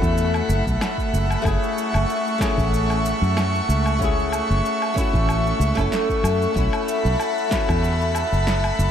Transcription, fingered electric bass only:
0, 0, Header, 1, 2, 480
1, 0, Start_track
1, 0, Key_signature, 3, "minor"
1, 0, Tempo, 638298
1, 1090, Time_signature, 4, 2, 24, 8
1, 6698, End_track
2, 0, Start_track
2, 0, Title_t, "Fingered electric bass"
2, 0, Program_c, 0, 33
2, 14, Note_on_c, 0, 40, 98
2, 305, Note_off_c, 0, 40, 0
2, 367, Note_on_c, 0, 30, 106
2, 452, Note_off_c, 0, 30, 0
2, 493, Note_on_c, 0, 35, 90
2, 567, Note_off_c, 0, 35, 0
2, 850, Note_on_c, 0, 30, 95
2, 1012, Note_off_c, 0, 30, 0
2, 1083, Note_on_c, 0, 30, 88
2, 1170, Note_off_c, 0, 30, 0
2, 1460, Note_on_c, 0, 30, 90
2, 1531, Note_off_c, 0, 30, 0
2, 1938, Note_on_c, 0, 33, 94
2, 2345, Note_off_c, 0, 33, 0
2, 2416, Note_on_c, 0, 42, 78
2, 2706, Note_off_c, 0, 42, 0
2, 2771, Note_on_c, 0, 37, 91
2, 3306, Note_off_c, 0, 37, 0
2, 3384, Note_on_c, 0, 30, 94
2, 3453, Note_off_c, 0, 30, 0
2, 3859, Note_on_c, 0, 33, 100
2, 4147, Note_off_c, 0, 33, 0
2, 4206, Note_on_c, 0, 37, 101
2, 4292, Note_off_c, 0, 37, 0
2, 4340, Note_on_c, 0, 30, 98
2, 4411, Note_off_c, 0, 30, 0
2, 4686, Note_on_c, 0, 42, 108
2, 4850, Note_off_c, 0, 42, 0
2, 4929, Note_on_c, 0, 35, 99
2, 5013, Note_off_c, 0, 35, 0
2, 5298, Note_on_c, 0, 35, 94
2, 5370, Note_off_c, 0, 35, 0
2, 5779, Note_on_c, 0, 40, 99
2, 6186, Note_off_c, 0, 40, 0
2, 6258, Note_on_c, 0, 30, 80
2, 6546, Note_off_c, 0, 30, 0
2, 6607, Note_on_c, 0, 30, 95
2, 6698, Note_off_c, 0, 30, 0
2, 6698, End_track
0, 0, End_of_file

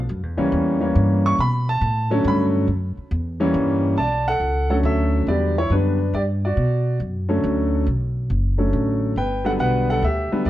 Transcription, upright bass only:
0, 0, Header, 1, 3, 480
1, 0, Start_track
1, 0, Key_signature, 2, "minor"
1, 0, Tempo, 431965
1, 98, Time_signature, 3, 2, 24, 8
1, 11661, End_track
2, 0, Start_track
2, 0, Title_t, "Upright bass"
2, 0, Program_c, 0, 32
2, 101, Note_on_c, 0, 42, 87
2, 257, Note_off_c, 0, 42, 0
2, 257, Note_on_c, 0, 40, 54
2, 412, Note_off_c, 0, 40, 0
2, 418, Note_on_c, 0, 37, 67
2, 566, Note_off_c, 0, 37, 0
2, 577, Note_on_c, 0, 40, 97
2, 1042, Note_off_c, 0, 40, 0
2, 1061, Note_on_c, 0, 43, 97
2, 1523, Note_off_c, 0, 43, 0
2, 1539, Note_on_c, 0, 47, 87
2, 2002, Note_off_c, 0, 47, 0
2, 2013, Note_on_c, 0, 45, 99
2, 2479, Note_off_c, 0, 45, 0
2, 2493, Note_on_c, 0, 43, 99
2, 2959, Note_off_c, 0, 43, 0
2, 2972, Note_on_c, 0, 42, 81
2, 3275, Note_off_c, 0, 42, 0
2, 3456, Note_on_c, 0, 40, 93
2, 3920, Note_off_c, 0, 40, 0
2, 3933, Note_on_c, 0, 43, 95
2, 4398, Note_off_c, 0, 43, 0
2, 4408, Note_on_c, 0, 35, 70
2, 4876, Note_off_c, 0, 35, 0
2, 4887, Note_on_c, 0, 37, 74
2, 5355, Note_off_c, 0, 37, 0
2, 5369, Note_on_c, 0, 38, 91
2, 5836, Note_off_c, 0, 38, 0
2, 5852, Note_on_c, 0, 40, 80
2, 6318, Note_off_c, 0, 40, 0
2, 6333, Note_on_c, 0, 42, 84
2, 6799, Note_off_c, 0, 42, 0
2, 6818, Note_on_c, 0, 43, 87
2, 7281, Note_off_c, 0, 43, 0
2, 7299, Note_on_c, 0, 47, 85
2, 7762, Note_off_c, 0, 47, 0
2, 7776, Note_on_c, 0, 42, 85
2, 8241, Note_off_c, 0, 42, 0
2, 8263, Note_on_c, 0, 38, 92
2, 8725, Note_off_c, 0, 38, 0
2, 8740, Note_on_c, 0, 35, 83
2, 9203, Note_off_c, 0, 35, 0
2, 9222, Note_on_c, 0, 30, 90
2, 9684, Note_off_c, 0, 30, 0
2, 9700, Note_on_c, 0, 33, 88
2, 10163, Note_off_c, 0, 33, 0
2, 10178, Note_on_c, 0, 31, 75
2, 10642, Note_off_c, 0, 31, 0
2, 10658, Note_on_c, 0, 35, 83
2, 11123, Note_off_c, 0, 35, 0
2, 11137, Note_on_c, 0, 38, 90
2, 11439, Note_off_c, 0, 38, 0
2, 11614, Note_on_c, 0, 40, 80
2, 11661, Note_off_c, 0, 40, 0
2, 11661, End_track
3, 0, Start_track
3, 0, Title_t, "Muted upright bass strokes"
3, 3303, Note_on_c, 9, 29, 44
3, 3414, Note_off_c, 9, 29, 0
3, 11468, Note_on_c, 9, 29, 33
3, 11579, Note_off_c, 9, 29, 0
3, 11661, End_track
0, 0, End_of_file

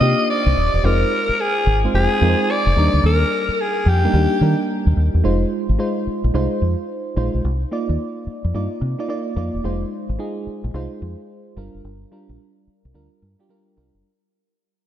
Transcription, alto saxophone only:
0, 0, Header, 1, 2, 480
1, 0, Start_track
1, 0, Tempo, 550459
1, 726, Time_signature, 4, 2, 24, 8
1, 12960, End_track
2, 0, Start_track
2, 0, Title_t, "Alto saxophone"
2, 0, Program_c, 0, 65
2, 0, Note_on_c, 0, 75, 127
2, 255, Note_off_c, 0, 75, 0
2, 262, Note_on_c, 0, 74, 103
2, 744, Note_on_c, 0, 70, 112
2, 757, Note_off_c, 0, 74, 0
2, 1225, Note_on_c, 0, 68, 100
2, 1238, Note_off_c, 0, 70, 0
2, 1560, Note_off_c, 0, 68, 0
2, 1701, Note_on_c, 0, 68, 108
2, 2187, Note_on_c, 0, 74, 108
2, 2201, Note_off_c, 0, 68, 0
2, 2657, Note_off_c, 0, 74, 0
2, 2668, Note_on_c, 0, 70, 105
2, 3146, Note_on_c, 0, 68, 89
2, 3159, Note_off_c, 0, 70, 0
2, 3390, Note_on_c, 0, 67, 98
2, 3403, Note_off_c, 0, 68, 0
2, 4098, Note_off_c, 0, 67, 0
2, 12960, End_track
0, 0, End_of_file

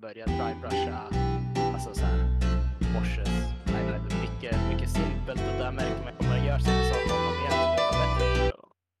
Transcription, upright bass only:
0, 0, Header, 1, 2, 480
1, 0, Start_track
1, 0, Key_signature, 1, "minor"
1, 0, Tempo, 424328
1, 309, Time_signature, 4, 2, 24, 8
1, 9623, End_track
2, 0, Start_track
2, 0, Title_t, "Upright bass"
2, 0, Program_c, 0, 32
2, 300, Note_on_c, 0, 40, 75
2, 1071, Note_off_c, 0, 40, 0
2, 1259, Note_on_c, 0, 35, 64
2, 2031, Note_off_c, 0, 35, 0
2, 2221, Note_on_c, 0, 35, 67
2, 2992, Note_off_c, 0, 35, 0
2, 3182, Note_on_c, 0, 34, 75
2, 3952, Note_off_c, 0, 34, 0
2, 4143, Note_on_c, 0, 33, 74
2, 4913, Note_off_c, 0, 33, 0
2, 5110, Note_on_c, 0, 28, 74
2, 5877, Note_off_c, 0, 28, 0
2, 6058, Note_on_c, 0, 30, 77
2, 6831, Note_off_c, 0, 30, 0
2, 7024, Note_on_c, 0, 35, 82
2, 7794, Note_off_c, 0, 35, 0
2, 7986, Note_on_c, 0, 40, 78
2, 8755, Note_off_c, 0, 40, 0
2, 8948, Note_on_c, 0, 35, 71
2, 9623, Note_off_c, 0, 35, 0
2, 9623, End_track
0, 0, End_of_file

